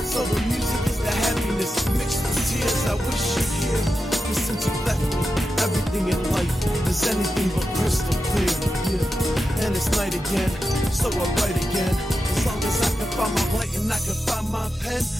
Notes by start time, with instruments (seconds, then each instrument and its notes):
Already playing: analog synth bass D#1, string section D#3 F#3 G#3 F#4, analog synth lead F#4
0.12 synth arpeggio sound D#4 D#5, open hi-hat
0.24 analog synth bass A#1, synth arpeggio sound F4 F5, maracas
0.36 synth arpeggio sound A#3 A#4, kick, cross-stick, snare, maracas
0.49 analog synth bass D#1, synth arpeggio sound D#4 D#5, mid tom, maracas
0.61 synth arpeggio sound D#4 D#5, analog synth lead A#4, open hi-hat
0.74 synth arpeggio sound F#4 F#5, cross-stick, mid tom, maracas
0.87 analog synth bass D#1, synth arpeggio sound D#4 D#5, kick, maracas
1.00 synth arpeggio sound F4 F5, analog synth lead A#4, maracas
1.12 analog synth bass D#1, synth arpeggio sound A#3 A#4, cross-stick, open hi-hat
1.24 synth arpeggio sound D#4 D#5, maracas
1.37 synth arpeggio sound D#4 D#5, kick, snare, maracas
1.49 analog synth bass D#1, synth arpeggio sound F#4 F#5, cross-stick, maracas
1.62 synth arpeggio sound D#4 D#5, open hi-hat
1.74 synth arpeggio sound F4 F5, maracas
1.86 analog synth bass G1, string section D3 G3 A#3 G4, synth arpeggio sound A#3 A#4, analog synth lead G4, kick, cross-stick, maracas
1.99 synth arpeggio sound D4 D5, maracas
2.12 synth arpeggio sound D4 D5, open hi-hat
2.25 analog synth bass G1, synth arpeggio sound F4 F5, cross-stick, maracas
2.36 synth arpeggio sound D4 D5, kick, snare, maracas
2.50 analog synth bass G1, synth arpeggio sound F4 F5, mid tom, maracas
2.62 synth arpeggio sound A#3 A#4, analog synth lead C5, cross-stick, open hi-hat
2.75 synth arpeggio sound D4 D5, mid tom, maracas
2.87 analog synth bass D1, synth arpeggio sound D4 D5, kick, maracas
2.99 synth arpeggio sound F4 F5, analog synth lead A#4, cross-stick, maracas
3.12 analog synth bass D1, synth arpeggio sound D4 D5, open hi-hat
3.24 synth arpeggio sound F4 F5, open hi-hat, maracas
3.37 synth arpeggio sound A#3 A#4, kick, cross-stick, snare, maracas
3.49 analog synth bass G1, synth arpeggio sound D4 D5, maracas
3.62 synth arpeggio sound D4 D5, mid tom, open hi-hat
3.75 synth arpeggio sound F4 F5, cross-stick, maracas
3.87 analog synth bass G1, analog synth lead D4, synth arpeggio sound D4 D5, string section F4, kick, maracas
4.00 synth arpeggio sound F4 F5, maracas
4.12 synth arpeggio sound A#3 A#4, cross-stick, open hi-hat
4.24 analog synth bass D2, synth arpeggio sound D4 D5, maracas
4.37 synth arpeggio sound D4 D5, kick, snare, maracas
4.49 analog synth bass G1, synth arpeggio sound F4 F5, cross-stick, mid tom, maracas
4.62 synth arpeggio sound D4 D5, analog synth lead A4, open hi-hat
4.74 synth arpeggio sound F4 F5, mid tom, maracas
4.87 analog synth bass G1, synth arpeggio sound A#3 A#4, kick, cross-stick, maracas
4.99 synth arpeggio sound D4 D5, analog synth lead A4, maracas
5.12 analog synth bass G1, synth arpeggio sound D4 D5, open hi-hat
5.24 synth arpeggio sound F4 F5, cross-stick, maracas
5.37 synth arpeggio sound D4 D5, kick, snare, maracas
5.49 analog synth bass G2, synth arpeggio sound F4 F5, maracas
5.62 synth arpeggio sound A#3 A#4, cross-stick, open hi-hat
5.74 synth arpeggio sound D4 D5, maracas
5.86 analog synth bass D#1, string section D#3 F#3 F#4, analog synth lead D#4, synth arpeggio sound D#4 D#5, kick, maracas
6.00 synth arpeggio sound A#4 A#5, maracas
6.12 synth arpeggio sound A#3 A#4, cross-stick, open hi-hat
6.24 analog synth bass D#1, synth arpeggio sound D#4 D#5, maracas
6.37 synth arpeggio sound D#4 D#5, kick, snare, maracas
6.49 analog synth bass D#1, synth arpeggio sound F#4 F#5, cross-stick, mid tom, maracas
6.62 synth arpeggio sound D#4 D#5, analog synth lead G#4, open hi-hat
6.74 synth arpeggio sound A#4 A#5, mid tom, maracas
6.86 analog synth bass A#1, synth arpeggio sound A#3 A#4, kick, cross-stick, maracas
6.99 synth arpeggio sound D#4 D#5, analog synth lead F#4, maracas
7.11 analog synth bass A#1, synth arpeggio sound D#4 D#5, open hi-hat
7.24 synth arpeggio sound F#4 F#5, cross-stick, open hi-hat, maracas
7.37 synth arpeggio sound D#4 D#5, kick, snare, maracas
7.50 analog synth bass D#1, synth arpeggio sound A#4 A#5, maracas
7.62 synth arpeggio sound A#3 A#4, cross-stick, mid tom, open hi-hat
7.75 synth arpeggio sound D#4 D#5, maracas
7.87 analog synth bass D#1, synth arpeggio sound D#4 D#5, analog synth lead F#4, kick, maracas
7.99 synth arpeggio sound F#4 F#5, cross-stick, maracas
8.12 synth arpeggio sound D#4 D#5, open hi-hat
8.24 analog synth bass A#1, synth arpeggio sound A#4 A#5, maracas
8.36 synth arpeggio sound A#3 A#4, kick, cross-stick, snare, maracas
8.49 analog synth bass D#1, synth arpeggio sound D#4 D#5, mid tom, maracas
8.62 synth arpeggio sound D#4 D#5, analog synth lead A#4, open hi-hat
8.75 synth arpeggio sound F#4 F#5, cross-stick, mid tom, maracas
8.87 analog synth bass D#1, synth arpeggio sound D#4 D#5, kick, maracas
8.99 analog synth lead A#4, synth arpeggio sound A#4 A#5, maracas
9.12 analog synth bass D#1, synth arpeggio sound A#3 A#4, cross-stick, open hi-hat
9.24 synth arpeggio sound D#4 D#5, maracas
9.36 synth arpeggio sound D#4 D#5, kick, snare, maracas
9.50 analog synth bass D#1, synth arpeggio sound F#4 F#5, cross-stick, maracas
9.62 synth arpeggio sound D#4 D#5, open hi-hat
9.75 synth arpeggio sound A#4 A#5, maracas
9.86 analog synth bass G1, string section D3 G3 G4, synth arpeggio sound A#3 A#4, analog synth lead D4, kick, cross-stick, maracas
9.99 synth arpeggio sound D4 D5, maracas
10.12 synth arpeggio sound D4 D5, open hi-hat
10.25 analog synth bass G1, synth arpeggio sound F4 F5, cross-stick, maracas
10.37 synth arpeggio sound D4 D5, kick, snare, maracas
10.49 analog synth bass G1, synth arpeggio sound A#4 A#5, mid tom, maracas
10.62 synth arpeggio sound A#3 A#4, analog synth lead G4, cross-stick, open hi-hat
10.75 synth arpeggio sound D4 D5, mid tom, maracas
10.87 analog synth bass D1, synth arpeggio sound D4 D5, kick, maracas
10.99 synth arpeggio sound F4 F5, analog synth lead F4, cross-stick, maracas
11.12 analog synth bass D1, synth arpeggio sound D4 D5, open hi-hat
11.25 synth arpeggio sound A#4 A#5, open hi-hat, maracas
11.37 synth arpeggio sound A#3 A#4, kick, cross-stick, snare, maracas
11.49 analog synth bass G1, synth arpeggio sound D4 D5, maracas
11.62 synth arpeggio sound D4 D5, mid tom, open hi-hat
11.75 synth arpeggio sound F4 F5, cross-stick, maracas
11.87 analog synth bass G1, synth arpeggio sound D4 D5, analog synth lead G4, kick, maracas
12.00 synth arpeggio sound A#4 A#5, maracas
12.12 synth arpeggio sound A#3 A#4, cross-stick, open hi-hat
12.24 analog synth bass D2, synth arpeggio sound D4 D5, maracas
12.37 synth arpeggio sound D4 D5, kick, snare, maracas
12.49 analog synth bass G1, synth arpeggio sound F4 F5, cross-stick, mid tom, maracas
12.62 synth arpeggio sound D4 D5, analog synth lead A4, open hi-hat
12.74 synth arpeggio sound A#4 A#5, mid tom, maracas
12.86 analog synth bass G1, synth arpeggio sound A#3 A#4, kick, cross-stick, maracas
12.99 synth arpeggio sound D4 D5, analog synth lead F4, maracas
13.12 analog synth bass G1, synth arpeggio sound D4 D5, open hi-hat
13.25 synth arpeggio sound F4 F5, cross-stick, maracas
13.36 synth arpeggio sound D4 D5, kick, snare, maracas
13.50 analog synth bass G2, synth arpeggio sound A#4 A#5, maracas